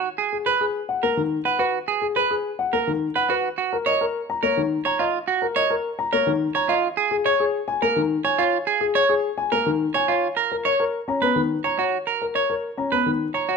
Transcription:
X:1
M:3/4
L:1/16
Q:1/4=106
K:G#dor
V:1 name="Grand piano"
z2 G B G z f A z2 f B | z2 G B G z f A z2 f B | z2 A d A z a c z2 a d | z2 A d A z a c z2 a d |
z2 G c G z g A z2 g c | z2 G c G z g A z2 g c | z2 A c A z a B z2 a c | z2 A c A z a B z2 a c |]
V:2 name="Clean electric guitar"
z G z B z3 A z2 B F | z G z B z3 A z2 B F | z F z c z3 A z2 c E | z F z c z3 A z2 c E |
z G z c z3 A z2 c E | z G z c z3 A z2 c E | z A z c z3 B z2 c F | z A z c z3 B z2 c F |]
V:3 name="Grand piano"
z6 z A, D, z3 | z6 z A, D, z3 | z6 z A, D, z3 | z6 z A, D, z3 |
z6 z A, D, z3 | z6 z A, D, z3 | z6 C B, D, z3 | z6 C B, D, z3 |]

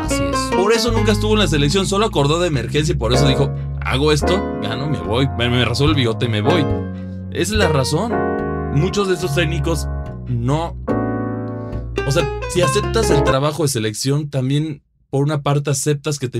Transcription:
X:1
M:4/4
L:1/16
Q:"Swing" 1/4=72
K:Bbm
V:1 name="Hollow-body jazz guitar"
[Dd] [Cc] [B,B] [=A,=A] [_A,_A]6 z4 d2- | d4 _c6 z4 =c2- | c4 B6 z6 | z8 z =G A _c =c F A c |]
V:2 name="Grand piano"
z12 z2 [A,B,_CEF]2 | z4 [A,_CDEF]6 z4 [A,B,DFA]2 | z6 [A,B,DFG]6 z4 | z4 [=A,_CD=DG]4 z6 [_DE_F_A=A]2 |]
V:3 name="Upright bass" clef=bass
B,,,2 z2 A,,,4 B,,,4 C,,4 | D,,4 E,,4 F,,4 A,,4 | G,,4 F,,4 E,,2 z2 D,,4 | _C,,4 =A,,,4 B,,,4 =C,,4 |]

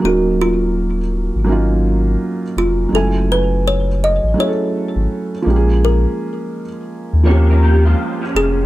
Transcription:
X:1
M:4/4
L:1/16
Q:"Swing 16ths" 1/4=83
K:Ebdor
V:1 name="Kalimba"
G2 F12 F2 | =A2 _c2 d2 e2 d8 | B8 z6 A2 |]
V:2 name="Clean electric guitar"
z16 | z16 | z8 [Fd] [DB] [B,=G] [A,F]2 [F,D]3 |]
V:3 name="Felt piano"
[G,B,DEB]4- [G,B,DEB] z3 [G,B,DEF]4- [G,B,DEF] z3 | [G,A,=A,D_F_a]4- [G,_A,=A,DF_a] z3 [G,=A,DF_A=A]4- [G,A,DF_A=A] z [=F,_A,B,D=G_A]2- | [F,A,B,D=GA]4 z4 [F,B,CDG]4- [F,B,CDG] z3 |]
V:4 name="Sub bass" clef=bass
E,,,6- E,,, A,,,4- A,,, z2 F,,,2 | G,,,6- G,,, =A,,, z3 _A,,, z2 B,,,2- | B,,,2 z4 z E,,4- E,, z2 F,,,2 |]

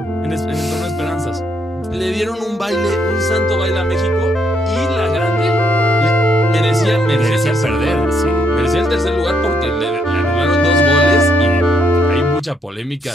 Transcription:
X:1
M:3/4
L:1/16
Q:1/4=72
K:F
V:1 name="Clarinet"
f8- f2 z2 | c6 d2 e4 | f8 c4 | A6 B2 c2 z2 |
d8 A4 |]
V:2 name="Alto saxophone"
F8- F2 z2 | F2 G2 A4 A2 G2 | F2 G2 A2 F2 E4 | D2 E2 F2 z2 G2 A2 |
F2 D6 F4 |]
V:3 name="Tenor saxophone"
A,4 D2 C2 A,2 B,2 | c A c A c A c A c A c A | c A c A c A c A c A c A | D F D F D F D F D F D F |
D F D F D F D F D F D F |]
V:4 name="Bass clarinet" clef=bass
F,,8- F,,2 z2 | F,,12 | A,,12 | D,,8- D,,2 z2 |
F,,12 |]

